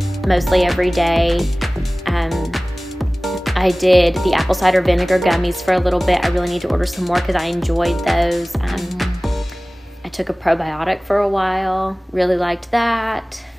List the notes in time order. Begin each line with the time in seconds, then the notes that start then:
Already playing: G2 D4 G4 A#4 G5
0.01 open hi-hat
0.14 closed hi-hat
0.24 kick
0.37 F1, closed hi-hat
0.47 G3 D4 A#4, kick, open hi-hat
0.60 closed hi-hat
0.70 A#1, kick, clap
0.84 closed hi-hat
0.93 open hi-hat
1.07 closed hi-hat
1.16 G1, kick
1.30 clap, closed hi-hat
1.39 G1, open hi-hat
1.53 closed hi-hat
1.61 C5, kick, clap
1.76 F1, closed hi-hat
1.85 open hi-hat
1.99 closed hi-hat
2.08 kick
2.22 closed hi-hat
2.31 G3 D4 A#4, kick, open hi-hat
2.45 F5, closed hi-hat
2.55 kick, clap
2.68 closed hi-hat
2.78 open hi-hat
2.91 closed hi-hat
3.01 kick
3.14 closed hi-hat
3.24 G3 D4 A#4, open hi-hat
3.37 closed hi-hat
3.47 kick, clap
3.60 closed hi-hat
3.70 open hi-hat
3.83 closed hi-hat
3.93 kick
4.07 closed hi-hat
4.16 G3 D4 A#4, kick, open hi-hat
4.30 closed hi-hat
4.39 kick, clap
4.53 closed hi-hat
4.62 open hi-hat
4.76 closed hi-hat
4.85 kick
4.99 clap, closed hi-hat
5.08 open hi-hat
5.22 G3 D4 A#4, closed hi-hat
5.31 kick, clap
5.45 closed hi-hat
5.55 open hi-hat
5.68 closed hi-hat
5.78 kick
5.91 closed hi-hat
6.01 G3 D4 A#4, kick, open hi-hat
6.14 closed hi-hat
6.24 kick, clap
6.37 closed hi-hat
6.47 open hi-hat
6.60 closed hi-hat
6.70 kick
6.84 closed hi-hat
6.93 open hi-hat
7.07 closed hi-hat
7.16 kick, clap
7.30 closed hi-hat
7.39 open hi-hat
7.53 closed hi-hat
7.62 kick
7.76 closed hi-hat
7.85 G3 D4 A#4, kick, open hi-hat
7.99 closed hi-hat
8.08 kick, clap
8.22 closed hi-hat
8.31 open hi-hat
8.45 closed hi-hat
8.55 kick
8.68 clap, closed hi-hat
8.78 open hi-hat
8.91 closed hi-hat
9.01 kick, clap
9.14 closed hi-hat
9.24 G1 G3 D4 A#4, kick, crash
9.32 G4
9.62 A#4
9.68 G5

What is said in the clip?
mostly every day. Um, I did the apple cider vinegar gummies for a little bit. I really need to order some more because I enjoyed those. Um, I took a probiotic for a while, really liked that.